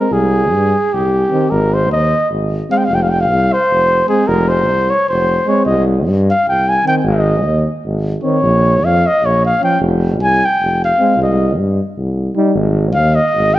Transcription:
Already playing: A#4
0.11 C2 G#4
0.52 G2
0.93 C2 G4
1.31 D#3 C4
1.50 G#1 A#4
1.74 C5
1.90 D#2 D#5
2.31 G#1
2.70 G#3 C4 F5
2.78 G5
2.85 F5
2.89 F1
2.95 G5
3.03 F5
3.10 G5
3.21 F5
3.30 C2
3.53 C5
3.70 F1
4.08 G#3 C4 G#4
4.27 F1 A#4
4.48 C5
4.69 C2
4.90 C#5
5.08 F1 C5
5.47 G#3 C4 C#5
5.66 C2 D#5
6.08 G2
6.30 F5
6.47 C2 G5
6.69 G#5
6.85 D#3 C4 G5
7.04 G#1 D#5
7.44 D#2
7.84 G#1
8.23 D#3 C4 C#5
8.42 A#1
8.82 F2 F5
9.07 D#5
9.22 A#1 C#5
9.46 F5
9.61 F3 C#4 G5
9.80 F1
10.19 C2 G#5
10.45 G5
10.61 F1
10.85 F5
10.99 G#3 C4
11.17 C2
11.22 D#5
11.58 G2
11.98 C2
12.36 G3 D#4
12.54 G#1
12.94 D#2 F5
13.15 D#5
13.35 G#1
13.54 G5

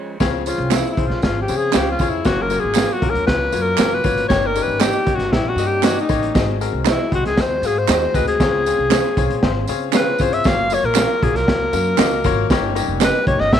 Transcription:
Already playing: F3 G#3 C#4
0.20 C#2 C#3 F3 C4 C#4 F4 G#4 C#5, kick, snare, closed hi-hat, tambourine
0.46 C4 F4 G#4 C#5, closed hi-hat, tambourine
0.58 C2
0.70 C4 C#4 E4 F4 G#4 C5 C#5 F5, snare, clap, closed hi-hat, tambourine
0.91 E4
0.97 C2 C4 F4 G#4 C5, kick, closed hi-hat
1.07 A#1 F4, snare
1.22 G#1 C4 F4 G#4 C#5, kick, snare, closed hi-hat, tambourine
1.41 G4
1.48 C#3 C4 F4 G#4 C#5, closed hi-hat, tambourine
1.57 G#4
1.72 C#2 C4 C#4 F4 G4 G#4 C5 C#5 F5, snare, clap, closed hi-hat, tambourine
1.91 F4
1.99 F2 C4 F4 G#4 C#5, kick, closed hi-hat, tambourine
2.10 E4
2.22 F#1 F#3 A#3 C#4 F4 F#4 C#5, kick, snare, closed hi-hat, tambourine
2.42 A#4
2.50 A#3 F4 F#4 C#5, closed hi-hat, tambourine
2.60 G#1 G#4
2.75 A#3 C#4 F4 F#4 A#4 C#5 F5, snare, clap, closed hi-hat, tambourine
2.93 F#4
3.01 A#1 A#3 F4 F#4 A#4, kick, closed hi-hat
3.10 A#4
3.15 D#2, closed hi-hat
3.26 C#2 A#3 F4 F#4 B4 C#5, kick, snare, closed hi-hat
3.52 F#2 A#3 F4 F#4 C#5, closed hi-hat, tambourine
3.61 A#4
3.77 F#1 A#3 C#4 F4 F#4 A#4 C#5 F5, snare, clap, closed hi-hat, tambourine
3.94 B4
4.04 G#1 A#3 F4 F#4 C#5, kick, closed hi-hat, tambourine
4.18 closed hi-hat
4.28 G1 G2 G3 A#3 C#4 D#4 G4 C#5, kick, snare, closed hi-hat, tambourine
4.46 A#4
4.55 A#3 D#4 G4 C#5, closed hi-hat, tambourine
4.63 B4
4.67 G#1
4.80 A#3 C#4 D#4 G4 A#4 C#5 D#5, snare, clap, closed hi-hat, tambourine
5.06 G#1 A#3 D#4 G4 C#5, kick, closed hi-hat
5.15 F#4
5.19 G1, snare, closed hi-hat
5.32 A#1 A#3 D#4 E4 G4 C#5, kick, snare, closed hi-hat
5.49 F#4
5.56 G2 A#3 D#4 G4 D#5, closed hi-hat, tambourine
5.67 G4
5.83 A#3 C#4 D#4 F#4 G4 A#4 C#5 D#5, snare, clap, closed hi-hat, tambourine
6.01 D#4
6.09 A1 A#3 D#4 G4 C#5, kick, closed hi-hat, tambourine
6.23 closed hi-hat
6.35 G#1 G#2 G#3 C4 F#4 G#4 D#5, kick, snare, closed hi-hat, tambourine
6.60 C4 F#4 G#4 A#4, closed hi-hat, tambourine
6.73 C2
6.85 C4 D#4 F#4 G#4 C5 D#5, snare, clap, closed hi-hat, tambourine
6.90 E4
7.11 C2 C4 F#4 G#4 C5, kick, closed hi-hat
7.25 C#2 G#4, snare, closed hi-hat
7.37 D#2 C4 F#4 G#4 C5 D#5, kick, snare, closed hi-hat, tambourine
7.62 G#2 C4 F#4 G#4 F5, closed hi-hat, tambourine
7.66 G#4
7.78 C5
7.88 D#2 C4 D#4 F#4 G#4 C5 D#5, snare, clap, closed hi-hat, tambourine
8.14 D2 C4 F#4 G#4 B4 D#5, kick, closed hi-hat, tambourine
8.28 G#4, closed hi-hat
8.40 C#2 C#3 C4 C#4 F4 G#4 C#5, kick, snare, closed hi-hat, tambourine
8.66 C4 F4 G#4 C#5, closed hi-hat, tambourine
8.79 C2
8.90 C4 C#4 F4 G#4 C5 C#5 F5, snare, clap, closed hi-hat, tambourine
9.17 C2 C4 F4 G#4 C#5, kick, closed hi-hat, tambourine
9.30 A#1, closed hi-hat
9.43 G#1 C4 F4 G#4 C5, kick, snare, closed hi-hat
9.68 C#3 C4 F4 G#4 C#5, closed hi-hat, tambourine
9.93 C4 C#4 F4 G#4 B4 C5 C#5 F5, snare, clap, closed hi-hat, tambourine
10.18 G1 C4 F4 G#4 C#5, kick, closed hi-hat, tambourine
10.23 C5
10.33 E5, closed hi-hat
10.44 F#1 F#3 A#3 F4 F#4 C#5 F5, kick, snare, closed hi-hat, tambourine
10.70 A#3 F4 F#4 C#5, closed hi-hat, tambourine
10.83 A#1 A#4
10.95 A#3 C#4 F4 F#4 A#4 C#5 F5, snare, clap, closed hi-hat, tambourine
11.23 A#1 A#3 F4 F#4 G#4 A#4, kick, closed hi-hat
11.34 C2 A#4, snare, closed hi-hat
11.48 C#2 A#3 F4 F#4 C#5, kick, snare, closed hi-hat
11.73 F#2 A#3 F4 F#4 A#4, closed hi-hat, tambourine
11.98 C#2 A#3 C#4 F4 F#4 A#4 D#5 F5, snare, clap, closed hi-hat, tambourine
12.24 G#1 A#3 F4 F#4 C#5, kick, closed hi-hat, tambourine
12.49 G1 G2 G3 A#3 C#4 D#4 G4 C#5, kick, snare, closed hi-hat, tambourine
12.75 A#3 D#4 G4 C#5, closed hi-hat, tambourine
12.88 F1
13.00 A#3 C#4 D#4 G4 A#4 B4 C5 D#5, snare, clap, closed hi-hat, tambourine
13.27 F1 A#3 D#4 G4 C#5, kick, closed hi-hat
13.39 G1 D#5, snare
13.53 A#1 A#3 D#4 G4 C#5 E5, kick, snare, closed hi-hat

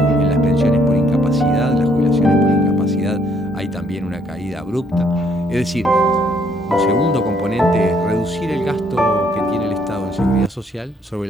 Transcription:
Already playing: D2 E5
0.10 D3
0.36 A#3
0.61 C4 D5
0.87 D4
1.13 C4
1.40 D4 F#5
1.71 A#3
1.97 D3
2.20 G2 A3 B3 D4 G4
2.25 G5
4.92 F2
5.85 G3 C5 G5 C6
6.71 D4 G4 B4 F5 B5
7.59 F2 A4 E5 A5
8.51 G3
8.97 D5 A5 D6
9.38 D4 F#4
10.18 C2

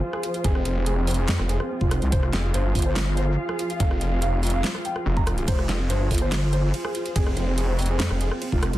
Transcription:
Already playing: F3 F4 G#4 C5
0.03 F4
0.13 G#4, cross-stick
0.23 F4, closed hi-hat
0.34 F4, closed hi-hat
0.44 F1 G#4, kick, closed hi-hat
0.55 C4, cross-stick
0.65 F1 C4, closed hi-hat
0.76 C4
0.86 G#4, closed hi-hat
0.97 C4
1.07 C4, closed hi-hat, open hi-hat
1.14 G#4, closed hi-hat
1.28 F2 C4, snare, closed hi-hat
1.39 F1 C4, cross-stick
1.49 G#4, closed hi-hat
1.60 C4, cross-stick
1.70 C4
1.81 F1 F4, kick
1.91 C4, cross-stick, closed hi-hat
2.02 C2 C4, closed hi-hat
2.12 F1 C5 F5, kick, closed hi-hat
2.23 F4, cross-stick
2.33 F1, snare, closed hi-hat
2.44 F4
2.54 G1 C5, closed hi-hat
2.65 F4
2.75 G1 F4, kick, closed hi-hat, open hi-hat
2.82 C5, closed hi-hat
2.96 F4, snare, closed hi-hat
3.07 F4
3.17 C5, closed hi-hat
3.28 F4
3.38 F4
3.49 G#4, cross-stick
3.59 F4, closed hi-hat
3.70 F4, closed hi-hat
3.80 F1 F5, kick, closed hi-hat
3.91 F4, cross-stick
4.01 F1 F4, closed hi-hat
4.12 F4
4.22 F5, closed hi-hat
4.33 F4
4.43 F4, closed hi-hat, open hi-hat
4.50 F5, closed hi-hat
4.64 F4, snare, closed hi-hat
4.75 F4, cross-stick
4.85 G5, closed hi-hat
4.96 F4, cross-stick
5.06 F1 F4
5.17 A#5, kick
5.27 F4, cross-stick, closed hi-hat
5.38 F4, closed hi-hat
5.48 F1 C5, kick, closed hi-hat, ride
5.59 F4, cross-stick
5.69 F1 F4, snare, closed hi-hat
5.80 F4
5.90 G1 C5, closed hi-hat, ride
6.01 F4
6.11 G1 F4, kick, closed hi-hat, open hi-hat
6.18 C5, closed hi-hat
6.32 F4, snare, closed hi-hat, ride
6.43 F4
6.53 C5, closed hi-hat
6.64 F4
6.74 F4, ride
6.85 G#4, cross-stick
6.95 F4, closed hi-hat
7.06 F4, closed hi-hat
7.16 F1 G#4, kick, closed hi-hat, ride
7.27 C4, cross-stick
7.37 F1 C4, closed hi-hat
7.48 C4
7.58 G#4, closed hi-hat, ride
7.68 C4
7.79 C4, closed hi-hat, open hi-hat
7.86 G#4, closed hi-hat
8.00 F2 C4, snare, closed hi-hat, ride
8.10 F1 C4, cross-stick
8.21 G#4, closed hi-hat
8.31 C4, cross-stick
8.42 C4, ride
8.52 F1 F4, kick
8.63 C4, cross-stick, closed hi-hat
8.73 C2 C4, closed hi-hat

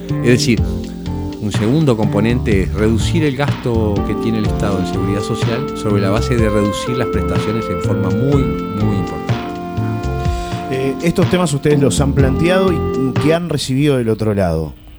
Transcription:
Already playing: F3 A3 C4 D4 G4
0.09 D3 D4 G4 C5, closed hi-hat
0.36 closed hi-hat
0.57 F2 F3 A3 C4 D4 G4, kick, closed hi-hat
0.84 closed hi-hat
1.06 F1 D4 G4 A4, closed hi-hat
1.33 closed hi-hat
1.54 snare, closed hi-hat
1.81 closed hi-hat
2.03 D3 D4 G4 A4, closed hi-hat
2.29 D2, closed hi-hat
2.51 kick, closed hi-hat
2.78 snare, closed hi-hat
2.99 A2 D4 G4 A4, kick, closed hi-hat
3.26 closed hi-hat
3.48 snare, closed hi-hat
3.75 F2, closed hi-hat
3.96 F3 A3 C4 D4 G4 A4, kick, closed hi-hat
4.23 closed hi-hat
4.43 D2 F3 A3 C4 D4 F4 A4, kick, closed hi-hat, crash, cabasa
4.72 closed hi-hat, cabasa
4.93 A1 C4 D4 F4 G4 A4, closed hi-hat
5.20 closed hi-hat, cabasa
5.42 A4, snare, closed hi-hat, cabasa
5.68 closed hi-hat, cabasa
5.90 A2 C4 D4 F4 A4, closed hi-hat
6.17 C2, closed hi-hat, cabasa
6.39 C5, kick, closed hi-hat, cabasa
6.65 closed hi-hat, cabasa
6.87 C4 D4 F4 A4, closed hi-hat
7.12 D2 F3 C4 D4 C5, closed hi-hat, cabasa
7.35 snare, closed hi-hat, cabasa
7.62 closed hi-hat, cabasa
7.83 A2 C4 D4 F4 A#4 C5, closed hi-hat
8.10 closed hi-hat, cabasa
8.31 D2 F3 A3 C4 D4 A4, kick, closed hi-hat, cabasa
8.59 closed hi-hat, cabasa
8.80 A1 C4 D4 F4 G4 A4, closed hi-hat
9.07 closed hi-hat, cabasa
9.29 F4, snare, closed hi-hat, cabasa
9.55 closed hi-hat, cabasa
9.77 A2 C4 D4 F4 A4, closed hi-hat
10.04 C2, closed hi-hat, cabasa
10.25 kick, closed hi-hat, cabasa
10.52 snare, closed hi-hat, cabasa
10.74 C4 D4 F4 G4, closed hi-hat
11.00 closed hi-hat, cabasa
11.22 snare, closed hi-hat, cabasa
11.49 closed hi-hat, cabasa
11.70 F3 A3 C4 D4 F4 A4, closed hi-hat
11.97 D2, closed hi-hat, cabasa
12.18 F2 F3 A3 C4 D4 G4, kick, closed hi-hat, cabasa
12.46 closed hi-hat, cabasa
12.67 F1 A3 D4 F4 G4, closed hi-hat
12.94 closed hi-hat, cabasa
13.16 G4, snare, closed hi-hat, cabasa

